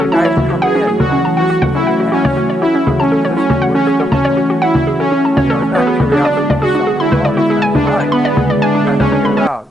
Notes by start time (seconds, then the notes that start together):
Already playing: E3 A3 C#4 F#4 B4 E5
0.12 E4 A5
0.25 C#5
0.37 F#4, low conga
0.50 F#4
0.62 G#4 F#5
0.75 C#4
0.87 G#4
1.00 F#4 A4, low conga
1.12 C#4
1.25 A5
1.37 F#4 F#5
1.50 F#4
1.62 F#5, low conga
1.75 C#4 E4
1.87 F#5
2.00 F#4
2.12 C#4 F#4
2.25 C#5, low conga
2.37 F#4
2.50 C#5
2.62 E4 F#4
2.75 C#4
2.87 G#4, low conga
3.00 C#4 A5
3.12 A4
3.25 C#5
3.37 C#4 E4
3.50 F#4, low conga
3.62 F#5
3.75 C#4
3.87 G#4
4.00 A4
4.12 C#4 A5, low conga
4.25 C#5
4.37 F#4
4.50 F#4
4.62 E4 F#5
4.75 C#4, low conga
4.87 G#4
5.00 C#4 A4
5.12 C#4
5.25 A5
5.37 C#4 C#5, low conga
5.50 A4
5.62 C#4
5.75 B3 C#5
5.87 G#4
6.00 F#4, low conga
6.12 D3 G#3 B3 D4 G#4
6.25 D5
6.31 E5
6.37 F#4 G#4
6.50 D5, low conga
6.57 B4
6.62 F#4 G#4
6.75 D4
6.87 G#4
7.00 E4 B5
7.12 B4, low conga
7.25 D5
7.37 E4 F#4
7.50 G#4
7.62 G#5
7.75 D4, low conga
7.87 G#4
8.00 B4
8.12 B3 B5
8.25 D5
8.37 G#4, low conga
8.50 D5
8.62 D4 G#5
8.75 D4
8.87 G#4
9.00 C#4 B4, low conga
9.12 D4
9.25 B5
9.37 C#4 G#5